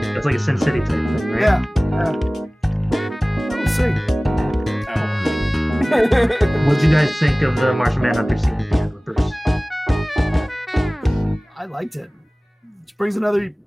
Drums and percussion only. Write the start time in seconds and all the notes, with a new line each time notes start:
0.03 closed hi-hat
0.32 closed hi-hat
0.61 snare, closed hi-hat
0.89 closed hi-hat
1.07 snare
1.18 closed hi-hat
1.47 kick, closed hi-hat
1.76 kick, closed hi-hat
2.06 closed hi-hat
2.22 kick
2.35 closed hi-hat
2.63 closed hi-hat
2.92 snare, closed hi-hat
3.21 closed hi-hat
3.38 snare
3.50 closed hi-hat
3.79 kick, closed hi-hat
4.08 kick, closed hi-hat
4.38 closed hi-hat
4.54 kick
4.66 closed hi-hat
4.96 closed hi-hat
5.25 snare, closed hi-hat
5.54 closed hi-hat
5.71 snare
5.83 closed hi-hat
6.11 kick, closed hi-hat
6.40 kick, closed hi-hat
6.69 closed hi-hat
6.86 kick
6.99 closed hi-hat
7.27 closed hi-hat
7.57 closed hi-hat
7.85 closed hi-hat
8.14 closed hi-hat
8.43 kick, closed hi-hat
8.73 kick, snare
9.18 kick, snare
9.47 kick, snare
9.89 kick, snare
10.18 kick, snare
10.34 kick, snare
10.76 kick, snare
11.05 kick, crash